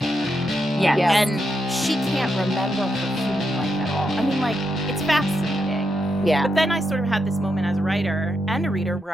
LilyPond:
\new Staff \with { instrumentName = "Overdriven electric guitar" } { \clef bass \time 4/4 \key c \major \tempo 4 = 132 <d a d'>8 <f, c f>8 <d a d'>2 <c g c'>4 | <c g c'>8 <c g c'>8 <c g c'>8 <c g c'>8 <c g c'>8 <c g c'>8 <c g c'>8 <c g c'>8 | <g, d g>8 <g, d g>8 <g, d g>8 <g, d g>8 <g, d g>8 <g, d g>8 <g, d g>8 <g, d g>8 | <g, d g>1~ |
<g, d g>1 | }